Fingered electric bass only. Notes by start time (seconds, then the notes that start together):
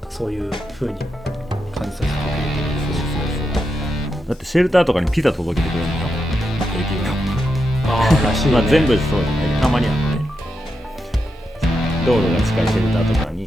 2.02 D1
5.57 E1
6.33 A1
6.60 G1
7.35 C2
7.83 A1
8.10 D1
11.63 E1
12.39 A1
13.15 D1